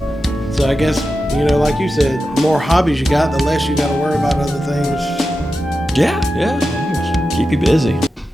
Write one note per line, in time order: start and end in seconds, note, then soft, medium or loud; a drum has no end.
0.00 0.21 G#1 medium
0.00 0.26 E3 medium
0.00 0.26 A3 medium
0.00 0.27 C4 medium
0.00 0.27 D4 medium
0.00 0.19 E4 medium
0.00 0.26 A4 medium
0.00 0.61 C#5 medium
0.24 1.11 A1 loud
0.24 0.76 G3 medium
0.24 0.76 A#3 medium
0.24 0.76 C#4 medium
0.24 0.77 E4 medium
0.24 0.77 A4 medium
0.24 kick medium
0.24 closed hi-hat medium
0.58 kick medium
0.58 closed hi-hat medium
0.63 1.34 E5 medium
0.79 1.27 G3 medium
0.79 1.28 A#3 medium
0.79 1.28 C#4 medium
0.79 1.28 E4 medium
0.79 1.28 A4 medium
0.96 snare loud
0.96 closed hi-hat medium
1.30 1.48 A1 medium
1.30 1.97 G3 medium
1.30 1.97 A#3 medium
1.30 1.98 C#4 medium
1.30 1.98 E4 medium
1.30 1.98 A#4 medium
1.30 1.69 G5 medium
1.30 closed hi-hat medium
1.49 2.10 A2 medium
1.49 kick medium
1.65 2.72 A5 medium
1.65 closed hi-hat medium
2.01 3.01 G3 medium
2.01 3.02 A#3 medium
2.01 3.02 C#4 medium
2.01 3.02 E4 medium
2.01 3.02 A#4 medium
2.01 kick medium
2.01 closed hi-hat medium
2.20 closed hi-hat soft
2.36 snare loud
2.36 closed hi-hat medium
2.70 3.02 C#2 medium
2.70 kick medium
2.70 closed hi-hat medium
3.05 3.93 D2 medium
3.05 3.58 F3 medium
3.05 3.58 C4 medium
3.05 5.87 D4 medium
3.05 3.58 D4 medium
3.05 3.59 E4 medium
3.05 3.59 A4 medium
3.05 5.86 C5 medium
3.05 5.87 D5 medium
3.05 3.74 A5 loud
3.05 kick loud
3.05 closed hi-hat medium
3.39 kick medium
3.39 closed hi-hat medium
3.61 4.10 F3 medium
3.61 4.10 C4 medium
3.61 4.10 D4 medium
3.61 4.11 E4 medium
3.61 4.11 A4 medium
3.77 4.45 G5 loud
3.77 snare loud
3.77 closed hi-hat medium
4.11 4.30 A2 medium
4.11 4.80 E3 medium
4.11 4.79 F3 medium
4.11 4.79 C4 medium
4.11 4.80 D4 medium
4.11 4.80 A4 medium
4.11 open hi-hat soft
4.29 4.92 D3 medium
4.29 kick medium
4.29 closed hi-hat soft
4.47 5.50 F5 loud
4.47 closed hi-hat medium
4.83 5.84 E3 medium
4.83 5.83 F3 medium
4.83 5.84 C4 medium
4.83 5.84 D4 medium
4.83 4.91 G4 medium
4.83 closed hi-hat medium
4.92 5.88 A4 medium
5.03 closed hi-hat soft
5.19 snare loud
5.19 closed hi-hat medium
5.40 5.52 D2 loud
5.52 5.90 D#2 medium
5.52 5.90 G5 loud
5.52 closed hi-hat medium
5.72 closed hi-hat soft
5.89 6.76 E2 loud
5.89 6.40 F3 medium
5.89 6.40 B3 medium
5.89 6.41 D4 medium
5.89 8.07 E4 medium
5.89 6.41 E4 medium
5.89 6.41 G#4 medium
5.89 8.07 D5 medium
5.89 8.01 G#5 loud
5.89 8.07 G#5 medium
5.89 kick loud
5.89 closed hi-hat medium
6.22 kick medium
6.22 closed hi-hat medium
6.44 6.92 F3 medium
6.44 6.92 B3 medium
6.44 6.93 D4 medium
6.44 6.93 E4 medium
6.44 6.93 G#4 medium
6.61 snare loud
6.61 closed hi-hat medium
6.94 7.12 E2 medium
6.94 7.62 F3 medium
6.94 7.62 B3 medium
6.94 7.62 D4 medium
6.94 7.63 E4 medium
6.94 7.63 B4 medium
6.94 closed hi-hat medium
7.14 7.29 E3 medium
7.14 kick medium
7.30 7.61 E2 medium
7.30 closed hi-hat medium
7.66 8.07 F3 medium
7.66 8.07 B3 medium
7.66 8.07 D4 medium
7.66 8.07 E4 medium
7.66 8.07 G#4 loud
7.66 muted fingered electric bass stroke soft
7.66 kick loud
7.66 closed hi-hat medium
7.88 8.07 F2 medium
8.02 snare loud
8.02 closed hi-hat medium